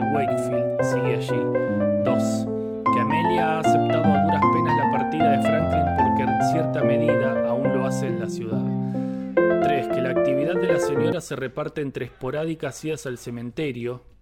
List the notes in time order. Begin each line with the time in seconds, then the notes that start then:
Already playing: A2 C4
0.01 G5
0.15 F5
0.28 B2 E5
0.52 D5
0.79 C3 C5
0.91 B4
1.05 A4
1.29 B2 D4 B4
1.55 C5
1.68 G#2
1.80 D5
2.07 A2 C4 E5
2.47 A3
2.86 A2 C4 C6
3.10 A#5
3.24 A3 A5
3.38 G5
3.64 A#2 D4 F5
3.90 E5
4.04 G2 G5
4.15 F5
4.29 A5
4.42 A#2 C4 C6
4.69 A#5
4.83 A#3 A5
4.95 G5
5.20 A2 C4 F5
5.45 E5
5.59 F2
5.73 F5
5.87 G5
5.98 A2 C4 A5
6.27 G5
6.40 C3 F5
6.53 D#5
6.81 A#2 A#3 D5
7.08 C5
7.22 A#3
7.35 D5
7.64 C3 G3 C5
8.08 F3
8.51 C3 G3
8.94 C4
9.37 F3 A3 F4 C5
9.50 E5
9.62 F4 F5
9.90 F3 E5
10.16 F4 D5
10.42 F3
10.55 A#4
10.69 F4 C5
10.82 A4
10.96 A#2 D4 F4 A#4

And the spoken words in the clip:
Wakefield sigue allí. 2. Que Amelia ha aceptado a duras penas la partida de Franklin porque en cierta medida aún lo hace en la ciudad. 3. Que la actividad de la señora se reparte entre esporádicas idas al cementerio,